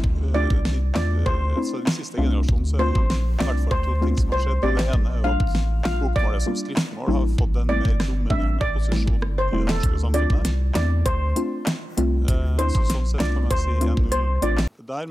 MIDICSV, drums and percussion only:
0, 0, Header, 1, 2, 480
1, 0, Start_track
1, 0, Key_signature, -1, "minor"
1, 0, Tempo, 612245
1, 29, Time_signature, 4, 2, 24, 8
1, 11506, End_track
2, 0, Start_track
2, 0, Title_t, "Drums"
2, 29, Note_on_c, 9, 36, 105
2, 107, Note_off_c, 9, 36, 0
2, 395, Note_on_c, 9, 36, 95
2, 473, Note_off_c, 9, 36, 0
2, 511, Note_on_c, 9, 38, 66
2, 589, Note_off_c, 9, 38, 0
2, 745, Note_on_c, 9, 39, 88
2, 750, Note_on_c, 9, 38, 109
2, 823, Note_off_c, 9, 39, 0
2, 829, Note_off_c, 9, 38, 0
2, 989, Note_on_c, 9, 36, 81
2, 1067, Note_off_c, 9, 36, 0
2, 1462, Note_on_c, 9, 39, 84
2, 1468, Note_on_c, 9, 38, 106
2, 1541, Note_off_c, 9, 39, 0
2, 1546, Note_off_c, 9, 38, 0
2, 1949, Note_on_c, 9, 36, 110
2, 2027, Note_off_c, 9, 36, 0
2, 2315, Note_on_c, 9, 36, 91
2, 2393, Note_off_c, 9, 36, 0
2, 2430, Note_on_c, 9, 38, 65
2, 2509, Note_off_c, 9, 38, 0
2, 2664, Note_on_c, 9, 39, 88
2, 2670, Note_on_c, 9, 38, 109
2, 2743, Note_off_c, 9, 39, 0
2, 2748, Note_off_c, 9, 38, 0
2, 2908, Note_on_c, 9, 36, 85
2, 2987, Note_off_c, 9, 36, 0
2, 3274, Note_on_c, 9, 36, 86
2, 3352, Note_off_c, 9, 36, 0
2, 3749, Note_on_c, 9, 39, 82
2, 3755, Note_on_c, 9, 38, 106
2, 3828, Note_off_c, 9, 39, 0
2, 3834, Note_off_c, 9, 38, 0
2, 3868, Note_on_c, 9, 36, 103
2, 3946, Note_off_c, 9, 36, 0
2, 4234, Note_on_c, 9, 36, 92
2, 4312, Note_off_c, 9, 36, 0
2, 4349, Note_on_c, 9, 38, 69
2, 4427, Note_off_c, 9, 38, 0
2, 4583, Note_on_c, 9, 39, 90
2, 4589, Note_on_c, 9, 38, 113
2, 4662, Note_off_c, 9, 39, 0
2, 4668, Note_off_c, 9, 38, 0
2, 4828, Note_on_c, 9, 36, 80
2, 4906, Note_off_c, 9, 36, 0
2, 5302, Note_on_c, 9, 39, 88
2, 5308, Note_on_c, 9, 38, 108
2, 5380, Note_off_c, 9, 39, 0
2, 5386, Note_off_c, 9, 38, 0
2, 5789, Note_on_c, 9, 36, 106
2, 5867, Note_off_c, 9, 36, 0
2, 6155, Note_on_c, 9, 36, 91
2, 6233, Note_off_c, 9, 36, 0
2, 6271, Note_on_c, 9, 37, 68
2, 6271, Note_on_c, 9, 38, 71
2, 6349, Note_off_c, 9, 37, 0
2, 6349, Note_off_c, 9, 38, 0
2, 6509, Note_on_c, 9, 36, 94
2, 6587, Note_off_c, 9, 36, 0
2, 6749, Note_on_c, 9, 36, 80
2, 6828, Note_off_c, 9, 36, 0
2, 6992, Note_on_c, 9, 38, 66
2, 7070, Note_off_c, 9, 38, 0
2, 7115, Note_on_c, 9, 36, 82
2, 7193, Note_off_c, 9, 36, 0
2, 7230, Note_on_c, 9, 37, 89
2, 7309, Note_off_c, 9, 37, 0
2, 7592, Note_on_c, 9, 39, 82
2, 7597, Note_on_c, 9, 38, 102
2, 7670, Note_off_c, 9, 39, 0
2, 7676, Note_off_c, 9, 38, 0
2, 7709, Note_on_c, 9, 36, 108
2, 7710, Note_on_c, 9, 42, 63
2, 7788, Note_off_c, 9, 36, 0
2, 7789, Note_off_c, 9, 42, 0
2, 7949, Note_on_c, 9, 42, 49
2, 8027, Note_off_c, 9, 42, 0
2, 8075, Note_on_c, 9, 36, 89
2, 8153, Note_off_c, 9, 36, 0
2, 8191, Note_on_c, 9, 38, 68
2, 8191, Note_on_c, 9, 42, 68
2, 8269, Note_off_c, 9, 42, 0
2, 8270, Note_off_c, 9, 38, 0
2, 8426, Note_on_c, 9, 39, 88
2, 8430, Note_on_c, 9, 42, 50
2, 8431, Note_on_c, 9, 38, 110
2, 8504, Note_off_c, 9, 39, 0
2, 8508, Note_off_c, 9, 42, 0
2, 8510, Note_off_c, 9, 38, 0
2, 8668, Note_on_c, 9, 42, 68
2, 8669, Note_on_c, 9, 36, 78
2, 8747, Note_off_c, 9, 36, 0
2, 8747, Note_off_c, 9, 42, 0
2, 8908, Note_on_c, 9, 42, 53
2, 8987, Note_off_c, 9, 42, 0
2, 9143, Note_on_c, 9, 39, 88
2, 9148, Note_on_c, 9, 42, 68
2, 9149, Note_on_c, 9, 38, 105
2, 9221, Note_off_c, 9, 39, 0
2, 9227, Note_off_c, 9, 38, 0
2, 9227, Note_off_c, 9, 42, 0
2, 9389, Note_on_c, 9, 42, 54
2, 9467, Note_off_c, 9, 42, 0
2, 9629, Note_on_c, 9, 36, 103
2, 9629, Note_on_c, 9, 42, 67
2, 9707, Note_off_c, 9, 36, 0
2, 9707, Note_off_c, 9, 42, 0
2, 9869, Note_on_c, 9, 42, 48
2, 9947, Note_off_c, 9, 42, 0
2, 9995, Note_on_c, 9, 36, 94
2, 10073, Note_off_c, 9, 36, 0
2, 10111, Note_on_c, 9, 42, 67
2, 10112, Note_on_c, 9, 38, 65
2, 10190, Note_off_c, 9, 38, 0
2, 10190, Note_off_c, 9, 42, 0
2, 10345, Note_on_c, 9, 39, 89
2, 10349, Note_on_c, 9, 42, 49
2, 10351, Note_on_c, 9, 38, 112
2, 10424, Note_off_c, 9, 39, 0
2, 10428, Note_off_c, 9, 42, 0
2, 10429, Note_off_c, 9, 38, 0
2, 10588, Note_on_c, 9, 42, 69
2, 10589, Note_on_c, 9, 36, 81
2, 10667, Note_off_c, 9, 36, 0
2, 10667, Note_off_c, 9, 42, 0
2, 10828, Note_on_c, 9, 42, 54
2, 10907, Note_off_c, 9, 42, 0
2, 10954, Note_on_c, 9, 36, 82
2, 11032, Note_off_c, 9, 36, 0
2, 11068, Note_on_c, 9, 42, 70
2, 11147, Note_off_c, 9, 42, 0
2, 11308, Note_on_c, 9, 42, 53
2, 11387, Note_off_c, 9, 42, 0
2, 11429, Note_on_c, 9, 39, 84
2, 11435, Note_on_c, 9, 38, 107
2, 11506, Note_off_c, 9, 38, 0
2, 11506, Note_off_c, 9, 39, 0
2, 11506, End_track
0, 0, End_of_file